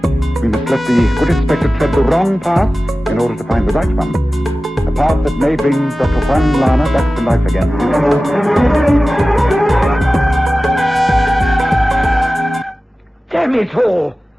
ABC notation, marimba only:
X:1
M:4/4
L:1/16
Q:"Swing 16ths" 1/4=95
K:C#m
V:1 name="Marimba"
[E,B,CG] z2 [E,B,CG] z2 [E,B,CG] z [E,B,CG]3 [E,B,CG] z4 | [E,A,CF] z2 [E,A,CF] z2 [E,A,CF] z [E,A,CF]3 [E,A,CF] z2 [E,B,DG] z | [E,B,DG] z2 [E,B,DG] z2 [E,B,DG] z [E,B,DG]3 [E,B,DG] z2 [E,A,CG] z | [E,A,CG] z2 [E,A,CG] z2 [E,A,CG] z [E,A,CG]3 [E,A,CG] z2 [E,A,CG] z |
[E,B,CG] z2 [E,B,CG] z2 [E,B,CG] z [E,B,CG]3 [E,B,CG] z2 [E,B,CG] z |]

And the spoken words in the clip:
We must let the good inspector tread the wrong path in order to find the right one. A path that may bring Dr. Juan Lana back to life again. Damn it all!